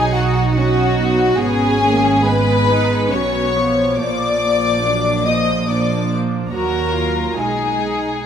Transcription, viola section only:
0.00 0.53 F#3 medium
0.00 0.53 D#4 medium
0.56 1.39 F#3 medium
0.56 1.39 D#4 medium
1.39 1.79 B3 medium
1.39 2.21 C#4 medium
1.83 2.26 A#3 medium
2.26 3.11 G#3 medium
2.26 3.97 B3 medium
3.14 3.55 F#3 medium
3.56 3.98 F3 medium
3.98 4.82 F3 soft
3.98 4.82 A#3 soft
4.84 5.27 F#3 soft
4.84 5.68 A#3 soft
5.28 5.69 F3 soft
5.70 6.52 F3 medium
5.70 6.53 D4 soft
6.54 7.35 F#3 soft
6.54 7.35 A#3 soft
7.40 8.26 G#3 soft
7.40 8.26 D#4 soft

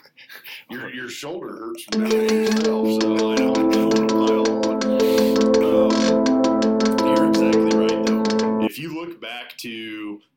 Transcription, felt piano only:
1.92 2.09 A3 medium
2.10 2.27 A4 medium
2.28 2.45 A3 medium
2.46 2.63 A3 medium
2.65 2.82 A4 medium
2.83 3.00 A2 medium
3.01 3.17 E4 medium
3.19 3.35 A4 medium
3.36 3.53 C4 medium
3.55 3.71 E4 medium
3.73 3.89 A3 medium
3.91 4.08 A3 medium
4.09 4.26 E4 medium
4.27 4.44 A4 medium
4.45 4.62 A4 medium
4.63 4.81 E4 medium
4.81 4.98 A3 medium
4.99 5.16 A4 medium
5.17 5.34 A3 medium
5.35 5.52 A3 medium
5.54 5.71 A4 medium
5.72 5.89 A2 medium
5.90 6.06 E4 medium
6.08 6.24 A4 medium
6.26 6.43 C4 medium
6.44 6.61 E4 medium
6.62 6.79 A3 medium
6.80 6.97 A3 medium
6.98 7.15 E4 medium
7.17 7.34 E3 medium
7.34 7.51 A3 medium
7.52 7.69 A4 medium
7.70 7.87 A3 medium
7.89 8.05 A4 medium
8.07 8.23 A3 medium
8.25 8.42 A3 medium
8.43 8.60 A4 medium
8.61 8.68 A2 medium

